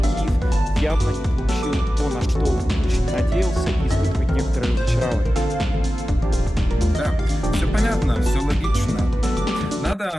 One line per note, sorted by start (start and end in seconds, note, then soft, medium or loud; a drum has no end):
0.00 0.23 G1 loud
0.00 0.26 D#3 medium
0.00 0.38 F#3 medium
0.00 0.24 A#3 medium
0.00 0.38 B3 medium
0.00 0.07 D4 medium
0.00 0.24 F4 medium
0.00 0.38 A4 medium
0.00 0.26 D5 medium
0.00 0.18 F5 medium
0.00 open hi-hat loud
0.00 shaker medium
0.17 closed hi-hat medium
0.17 shaker soft
0.28 0.39 G1 loud
0.28 6.04 D3 medium
0.28 2.19 A3 medium
0.28 0.31 B3 loud
0.28 4.11 F#4 medium
0.28 2.19 B4 medium
0.28 kick loud
0.28 closed hi-hat medium
0.28 shaker soft
0.42 0.57 F#3 medium
0.42 0.57 B3 medium
0.42 0.46 B4 medium
0.42 0.57 B4 loud
0.42 kick medium
0.42 closed hi-hat soft
0.52 0.97 G1 loud
0.52 0.66 A5 medium
0.52 open hi-hat loud
0.52 shaker medium
0.66 shaker soft
0.76 0.82 D4 medium
0.76 kick loud
0.76 snare loud
0.76 closed hi-hat medium
0.76 shaker soft
0.90 0.94 A4 loud
0.90 1.01 D6 loud
0.90 closed hi-hat soft
1.00 1.11 G2 loud
1.00 1.04 F#4 medium
1.00 open hi-hat loud
1.00 shaker medium
1.14 closed hi-hat soft
1.14 shaker soft
1.24 kick loud
1.24 closed hi-hat medium
1.24 shaker soft
1.38 1.46 G1 loud
1.38 1.45 G4 medium
1.38 closed hi-hat soft
1.49 2.20 F#3 loud
1.49 2.20 B3 medium
1.49 1.55 A4 medium
1.49 2.20 A4 loud
1.49 snare medium
1.49 open hi-hat loud
1.49 shaker medium
1.63 1.67 A4 medium
1.63 1.69 D6 medium
1.63 shaker soft
1.73 1.82 F#4 medium
1.73 1.82 D6 medium
1.73 kick loud
1.73 snare loud
1.73 closed hi-hat medium
1.73 shaker soft
1.87 closed hi-hat soft
1.97 open hi-hat loud
1.97 shaker medium
2.11 2.15 G4 loud
2.11 closed hi-hat soft
2.11 shaker soft
2.21 2.32 D2 loud
2.21 4.13 A3 medium
2.21 2.27 D4 medium
2.21 4.13 E4 medium
2.21 4.13 C#5 medium
2.21 kick loud
2.21 closed hi-hat medium
2.21 shaker soft
2.35 3.53 E3 medium
2.35 3.53 C#4 medium
2.35 3.53 F#4 medium
2.35 2.39 A4 loud
2.35 closed hi-hat soft
2.35 high conga medium
2.45 2.90 D2 medium
2.45 2.49 E4 medium
2.45 open hi-hat loud
2.45 high bongo medium
2.45 shaker medium
2.59 kick medium
2.59 shaker soft
2.70 kick loud
2.70 snare loud
2.70 closed hi-hat medium
2.70 high conga medium
2.70 shaker soft
2.84 2.90 F#4 medium
2.84 closed hi-hat soft
2.94 3.05 D1 loud
2.94 2.97 C#4 medium
2.94 open hi-hat loud
2.94 shaker medium
3.08 3.29 D5 loud
3.08 closed hi-hat soft
3.08 high bongo medium
3.08 high conga medium
3.08 shaker soft
3.18 3.21 C#4 loud
3.18 kick loud
3.18 closed hi-hat medium
3.18 shaker soft
3.32 3.36 C#5 medium
3.32 3.43 E5 medium
3.32 closed hi-hat soft
3.32 low conga medium
3.42 open hi-hat loud
3.42 high conga medium
3.42 shaker medium
3.56 3.87 D2 medium
3.56 3.88 E3 loud
3.56 3.88 C#4 medium
3.56 3.88 F#4 loud
3.56 high bongo soft
3.56 shaker soft
3.66 3.72 D4 medium
3.66 kick loud
3.66 snare loud
3.66 closed hi-hat medium
3.66 shaker soft
3.79 3.85 A4 loud
3.79 high bongo medium
3.79 high conga medium
3.79 low conga medium
3.90 4.10 F#2 loud
3.90 4.25 D3 medium
3.90 4.25 C4 medium
3.90 3.94 E4 medium
3.90 4.25 A4 loud
3.90 4.05 E5 medium
3.90 open hi-hat loud
3.90 shaker medium
4.04 closed hi-hat medium
4.04 shaker soft
4.15 4.26 A#1 loud
4.15 7.98 A#3 medium
4.15 7.98 F4 medium
4.15 6.06 A4 medium
4.15 6.06 C5 medium
4.15 kick loud
4.15 closed hi-hat medium
4.15 shaker soft
4.29 4.44 D3 medium
4.29 4.44 C4 medium
4.29 4.35 A4 medium
4.29 4.44 A#4 loud
4.29 kick medium
4.29 closed hi-hat soft
4.29 high conga medium
4.39 4.84 A#1 medium
4.39 4.42 C4 medium
4.39 open hi-hat loud
4.39 high bongo medium
4.39 shaker medium
4.53 shaker soft
4.63 4.67 C4 loud
4.63 kick loud
4.63 snare loud
4.63 closed hi-hat medium
4.63 high conga medium
4.63 shaker soft
4.77 4.88 C5 loud
4.77 4.81 C5 medium
4.77 closed hi-hat medium
4.87 4.98 A#2 loud
4.87 open hi-hat loud
4.87 shaker medium
5.01 5.12 C5 medium
5.01 closed hi-hat soft
5.01 high bongo medium
5.01 high conga medium
5.01 shaker soft
5.12 5.17 D4 medium
5.12 kick loud
5.12 closed hi-hat medium
5.12 shaker soft
5.25 5.34 A#1 loud
5.25 5.30 A#4 loud
5.25 closed hi-hat soft
5.25 low conga medium
5.36 6.07 D3 loud
5.36 6.07 C4 medium
5.36 5.39 F4 medium
5.36 6.07 A4 loud
5.36 6.04 F5 loud
5.36 snare medium
5.36 open hi-hat loud
5.36 high conga medium
5.36 shaker medium
5.50 shaker soft
5.60 kick loud
5.60 snare loud
5.60 closed hi-hat medium
5.60 shaker soft
5.74 5.80 A4 medium
5.74 high conga medium
5.74 low conga medium
5.84 5.88 C4 medium
5.84 open hi-hat loud
5.84 shaker medium
5.98 closed hi-hat medium
5.98 shaker soft
6.08 6.19 D#1 loud
6.08 8.00 D#3 medium
6.08 6.12 D4 loud
6.08 8.00 D5 medium
6.08 kick loud
6.08 closed hi-hat medium
6.08 shaker soft
6.22 7.40 F3 medium
6.22 7.40 D4 medium
6.22 7.40 G4 medium
6.22 6.27 D5 medium
6.22 closed hi-hat soft
6.22 high conga medium
6.32 6.77 D#1 medium
6.32 open hi-hat loud
6.32 high bongo medium
6.32 shaker medium
6.46 kick medium
6.46 shaker soft
6.57 6.63 D#4 medium
6.57 kick loud
6.57 snare loud
6.57 closed hi-hat medium
6.57 high conga medium
6.57 shaker soft
6.71 6.75 A#4 loud
6.71 closed hi-hat medium
6.81 6.92 D#2 loud
6.81 6.84 F4 medium
6.81 open hi-hat loud
6.81 shaker medium
6.95 7.16 D#5 medium
6.95 closed hi-hat soft
6.95 high bongo medium
6.95 high conga loud
6.95 shaker soft
7.05 kick loud
7.05 closed hi-hat medium
7.05 shaker soft
7.19 7.25 G4 medium
7.19 7.30 F5 medium
7.19 closed hi-hat soft
7.19 low conga medium
7.29 7.33 D4 medium
7.29 open hi-hat loud
7.29 high conga medium
7.29 shaker medium
7.43 7.74 D#1 medium
7.43 7.75 F3 loud
7.43 7.75 D4 medium
7.43 7.75 G4 loud
7.43 high bongo soft
7.43 shaker soft
7.53 7.57 D4 loud
7.53 kick loud
7.53 snare loud
7.53 closed hi-hat medium
7.53 shaker soft
7.67 7.72 D5 medium
7.67 high bongo medium
7.67 high conga medium
7.67 low conga medium
7.78 7.98 G1 loud
7.78 8.12 F#3 medium
7.78 8.12 B3 medium
7.78 8.13 A4 loud
7.78 7.92 F5 medium
7.78 open hi-hat loud
7.78 shaker medium
7.92 closed hi-hat medium
7.92 shaker soft
8.02 8.13 G1 loud
8.02 9.93 A3 medium
8.02 8.08 D4 medium
8.02 9.93 D4 medium
8.02 9.93 F#4 medium
8.02 9.93 B4 medium
8.02 kick loud
8.02 closed hi-hat medium
8.02 shaker soft
8.15 8.31 F#3 medium
8.15 8.31 B3 medium
8.15 8.20 A4 loud
8.15 8.31 B4 loud
8.15 kick medium
8.15 closed hi-hat soft
8.15 high conga medium
8.26 8.71 G1 medium
8.26 8.30 F#4 medium
8.26 8.41 A5 medium
8.26 open hi-hat loud
8.26 high bongo medium
8.26 shaker medium
8.40 closed hi-hat soft
8.40 shaker soft
8.50 kick loud
8.50 snare loud
8.50 closed hi-hat medium
8.50 high conga medium
8.50 shaker soft
8.64 8.71 G4 medium
8.64 8.75 D6 loud
8.64 closed hi-hat medium
8.74 8.85 G2 loud
8.74 8.78 B3 medium
8.74 open hi-hat loud
8.74 shaker medium
8.88 closed hi-hat soft
8.88 high bongo medium
8.88 high conga medium
8.88 shaker soft
8.99 9.02 B3 loud
8.99 kick loud
8.99 closed hi-hat medium
8.99 shaker soft
9.13 9.17 B4 medium
9.13 closed hi-hat soft
9.13 low conga medium
9.23 9.93 F#3 loud
9.23 9.93 B3 medium
9.23 9.93 A4 loud
9.23 snare medium
9.23 open hi-hat loud
9.23 high conga medium
9.23 shaker medium
9.37 9.45 G1 medium
9.37 9.43 D6 medium
9.37 closed hi-hat soft
9.37 shaker soft
9.47 9.51 G4 medium
9.47 9.56 D6 medium
9.47 snare loud
9.47 closed hi-hat medium
9.47 shaker soft
9.61 closed hi-hat soft
9.61 high conga loud
9.61 low conga medium
9.71 9.80 D4 medium
9.71 open hi-hat loud
9.71 shaker medium
9.85 9.93 B1 loud
9.85 snare medium
9.85 closed hi-hat medium
9.85 shaker soft